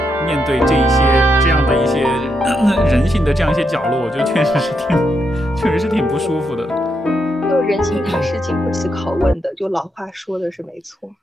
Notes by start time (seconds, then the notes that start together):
Already playing: D2 G2 A3 D4 F4 G4 A4 B4
0.09 G4
0.28 A4
0.59 C2 C3 A#3 C4 D#4 G4 C5
0.64 E4 G4
1.67 G1 A#3 C4 E4 G4 D5
2.05 A#5
2.41 G5
2.76 F1 E3 G3 A3 D5
3.48 A1 C5
3.84 F5
4.19 G3 A3 E4 E5
4.37 D5
4.56 C5
4.91 C2 F3 A#3 D4 A#4
5.62 E2 A4
5.90 A4
5.98 G4
6.70 E4
7.04 C#2 F3 C4 D#4
7.42 G4
7.78 F2 G#4
8.14 C5
8.49 F3 C4 D#4
9.21 C2 A#3 D4 F4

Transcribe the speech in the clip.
面对这一些这样的一些人性的这样一些角落，我觉得确实是挺，确实是挺不舒服的。就人性它是经不起拷问的，就老话说的是没错。